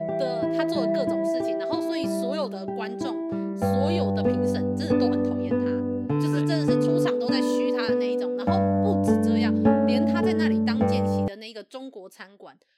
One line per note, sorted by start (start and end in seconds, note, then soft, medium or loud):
0.00 1.03 E3 soft
0.00 0.47 G3 soft
0.00 2.34 E5 soft
0.08 0.61 G4 soft
0.42 0.94 E4 soft
0.74 1.26 G3 soft
1.07 1.58 E4 soft
1.40 1.90 G4 soft
1.72 2.22 E4 soft
2.03 3.05 G3 soft
2.68 3.19 G4 soft
3.01 3.51 E4 soft
3.32 3.63 G3 soft
3.62 6.04 G2 medium
4.25 4.84 B3 medium
4.90 5.46 B3 medium
4.90 5.46 D4 medium
5.51 6.05 B3 soft
6.09 7.04 D3 soft
6.68 7.23 B3 medium
7.28 7.83 B3 medium
7.28 7.83 D4 medium
7.88 8.43 B3 medium
8.47 10.75 G2 medium
9.07 9.60 A3 medium
9.65 10.18 A3 medium
9.65 10.18 C#4 medium
10.23 10.76 A3 medium
10.81 11.28 G2 medium